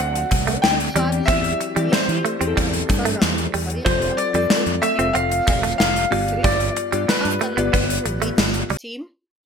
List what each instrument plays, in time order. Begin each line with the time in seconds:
Already playing: synth keys D3 C4 F#4 A4 D5, grand piano F#5
0.00 fingered electric bass D2
0.15 closed hi-hat
0.31 fingered electric bass C2, muted clean electric guitar stroke, kick, closed hi-hat
0.47 clean electric guitar A3, closed hi-hat
0.62 fingered electric bass D2, grand piano G5, snare
0.80 closed hi-hat
0.95 fingered electric bass E2, synth keys E3 C4 E4 G4 D5, clean electric guitar G3, closed hi-hat
1.12 closed hi-hat
1.26 fingered electric bass E2, clean electric guitar C4, grand piano E5, kick, closed hi-hat
1.44 closed hi-hat
1.60 muted clean electric guitar stroke, closed hi-hat
1.75 fingered electric bass E3, clean electric guitar G3, synth keys C4 E4 G4 D5, closed hi-hat
1.92 grand piano C5, muted clean electric guitar stroke, muted fingered electric bass stroke, snare
2.08 fingered electric bass E3, closed hi-hat
2.25 clean electric guitar A3, closed hi-hat
2.40 fingered electric bass E2, synth keys C4 E4 G4 G#4, clean electric guitar C4, closed hi-hat
2.47 synth keys A4
2.57 fingered electric bass E2, clean electric guitar G3, kick, closed hi-hat
2.73 closed hi-hat
2.89 fingered electric bass G2, muted clean electric guitar stroke, kick, closed hi-hat
3.05 clean electric guitar A3, closed hi-hat
3.22 fingered electric bass E2, snare
3.38 closed hi-hat
3.54 fingered electric bass E2, clean electric guitar G3, open hi-hat
3.70 closed hi-hat
3.85 fingered electric bass F1, clean electric guitar F3, synth keys C4 F4 A4 D5, grand piano C5, kick, closed hi-hat
4.02 closed hi-hat
4.17 grand piano D5, muted clean electric guitar stroke, closed hi-hat
4.34 fingered electric bass F2, clean electric guitar G3, synth keys C4 F4 A4 D5, closed hi-hat
4.50 muted fingered electric bass stroke, muted clean electric guitar stroke, snare
4.66 fingered electric bass F2, closed hi-hat
4.82 clean electric guitar A3, grand piano E5, closed hi-hat
4.98 fingered electric bass F1, synth keys C4 F4 A4 F5, clean electric guitar C4, closed hi-hat
5.13 fingered electric bass F1, clean electric guitar C4, grand piano F5, closed hi-hat
5.32 closed hi-hat
5.47 fingered electric bass E1, muted clean electric guitar stroke, kick, closed hi-hat
5.63 clean electric guitar A3, closed hi-hat
5.78 fingered electric bass F1, grand piano F5, snare
5.96 closed hi-hat
6.11 fingered electric bass G1, synth keys G2 B3 F4 G4 D5, clean electric guitar G3, open hi-hat
6.28 closed hi-hat
6.43 fingered electric bass G1, clean electric guitar G3, grand piano D5, kick, closed hi-hat
6.60 closed hi-hat
6.76 muted clean electric guitar stroke, closed hi-hat
6.92 fingered electric bass G2, clean electric guitar G3, synth keys B3 F4 G4 D5, closed hi-hat
7.08 grand piano B4, muted clean electric guitar stroke, muted fingered electric bass stroke, snare
7.25 fingered electric bass G2, closed hi-hat
7.41 clean electric guitar A3, closed hi-hat
7.57 fingered electric bass G1, clean electric guitar B3, synth keys B3 F4 G4 D5, closed hi-hat
7.73 fingered electric bass G1, clean electric guitar B3, kick, closed hi-hat
7.90 closed hi-hat
8.05 fingered electric bass A1, muted clean electric guitar stroke, closed hi-hat
8.22 clean electric guitar A3, closed hi-hat
8.38 fingered electric bass G1, snare
8.54 closed hi-hat
8.70 fingered electric bass C#2, clean electric guitar G3, open hi-hat